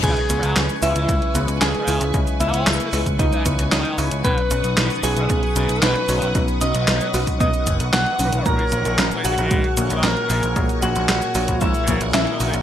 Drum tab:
CC |x---------------|----------------|----------------|----------------|
HH |xxxxxxoxxxxxxxox|xxxxxxoxxxxxxxox|xxxxxxoxxxxxxxox|xxxxxxoxxxxxxxox|
SH |x-xxxxxxx-xxx-xx|xxxxxxxxxxxxx-xx|x-xxxxxxx-xxx-xx|xxxxxxxxxxxxx-xx|
CP |----x-------x---|----x-------x---|----x-------x---|----x-------x---|
SD |----o-------o---|----o-------o---|----o-------o---|----o-------o---|
BD |o-------o-------|o------oo-o-----|o-------o-------|o------oo-o-----|

CC |----------------|----------------|
HH |xxxxxxoxxxxxxxox|xxxxxxoxxxxxxxox|
SH |x-xxxxxxx-xxx-xx|xxxxxxxxxxxxx-xx|
CP |----x-------x---|----x-------x---|
SD |----o-------o---|----o-------o---|
BD |o-------o-------|o------oo-o-----|